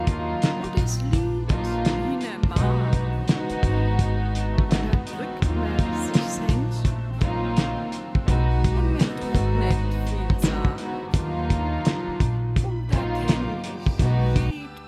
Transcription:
Already playing: upright bass D#2, string section F#3 A#3 D#4 F4
0.07 kick, closed hi-hat
0.42 snare, closed hi-hat
0.64 muted upright bass stroke, closed hi-hat
0.77 upright bass A#1, kick, closed hi-hat
1.13 kick, closed hi-hat
1.48 string section F#3 A#3 D#4 F4, kick, closed hi-hat
1.85 snare, closed hi-hat
2.21 closed hi-hat
2.43 kick
2.54 upright bass B1, string section G#3 B3 D#4 F#4, kick, closed hi-hat
2.93 kick, closed hi-hat
3.28 string section G#3 B3 D#4 F#4, snare, closed hi-hat
3.50 muted upright bass stroke, closed hi-hat
3.63 upright bass G#1, kick, closed hi-hat
3.99 kick, closed hi-hat
4.35 closed hi-hat
4.58 kick
4.70 string section G#3 B3 D#4 F#4, snare, closed hi-hat
4.93 kick
5.05 string section G#3 B3 D#4 F#4, closed hi-hat
5.41 upright bass D#2, string section F#3 A#3 D#4 F4, kick, closed hi-hat
5.79 kick, closed hi-hat
6.14 snare, closed hi-hat
6.36 muted upright bass stroke
6.49 upright bass A#1, kick, closed hi-hat
6.85 kick, closed hi-hat
7.20 string section F#3 A#3 D#4 F4, kick, closed hi-hat
7.56 snare, closed hi-hat
7.92 closed hi-hat
8.15 kick
8.26 upright bass B1, string section G#3 B3 D#4 F#4, kick, closed hi-hat
8.64 kick, closed hi-hat
8.99 string section G#3 B3 D#4 F#4, snare, closed hi-hat
9.21 muted upright bass stroke, closed hi-hat
9.35 upright bass G#1, kick, closed hi-hat
9.71 kick, closed hi-hat
10.07 closed hi-hat
10.30 kick
10.41 string section G#3 B3 D#4 F#4, snare, closed hi-hat
10.65 kick
10.77 string section G#3 B3 D#4 F#4, closed hi-hat
11.13 upright bass D#2, string section F#3 A#3 D#4 F4, kick, closed hi-hat
11.50 kick, closed hi-hat
11.85 snare, closed hi-hat
12.07 muted upright bass stroke
12.20 upright bass A#1, kick, closed hi-hat
12.56 kick, closed hi-hat
12.91 string section F#3 A#3 D#4 F4, kick, closed hi-hat
13.28 snare, closed hi-hat
13.64 closed hi-hat
13.86 kick
13.97 upright bass B1, string section G#3 B3 D#4 F#4, kick, closed hi-hat
14.36 kick, closed hi-hat

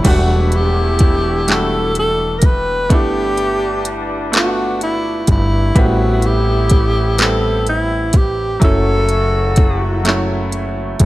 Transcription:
0.03 analog synth bass E1, horn section B2 A3 E4, grand piano G3 A3 D4, kick, closed hi-hat, crash
0.07 tenor saxophone F#4, grand piano F#5
0.52 closed hi-hat
0.56 tenor saxophone G4
0.99 kick, closed hi-hat
1.46 grand piano G3 A3 D4, clap, closed hi-hat
1.51 grand piano F#4, tenor saxophone A4
1.95 tenor saxophone A4, closed hi-hat
2.39 tenor saxophone A#4, closed hi-hat
2.43 tenor saxophone B4, kick
2.90 analog synth bass G1, horn section B2 G3 D4, grand piano A3 B3 D4, kick, closed hi-hat
2.94 grand piano E4, tenor saxophone G4
3.37 closed hi-hat
3.85 closed hi-hat
4.32 grand piano A3 B3 D4 F4, clap, closed hi-hat
4.36 tenor saxophone F#4
4.42 grand piano F#4
4.81 tenor saxophone E4, closed hi-hat
5.27 analog synth bass G1, tenor saxophone E4, kick, closed hi-hat
5.75 analog synth bass A1, horn section C3 B3 E4, grand piano G3 B3 C4 E4, tenor saxophone F#4, kick, closed hi-hat
6.22 tenor saxophone G4, closed hi-hat
6.70 kick, closed hi-hat
7.17 grand piano G3 B3 C4 G4, clap, closed hi-hat
7.22 tenor saxophone A4
7.67 tenor saxophone E4, closed hi-hat
8.13 tenor saxophone G4, kick, closed hi-hat
8.60 analog synth bass F#1, horn section C#3 A3 F#4, grand piano F#3 A3 C#4 E4, kick, closed hi-hat
8.64 tenor saxophone A4
9.09 closed hi-hat
9.56 kick, closed hi-hat
10.03 grand piano F#3 A3 C#4, clap, closed hi-hat
10.08 grand piano E4
10.52 closed hi-hat
11.00 analog synth bass F#1, kick, closed hi-hat

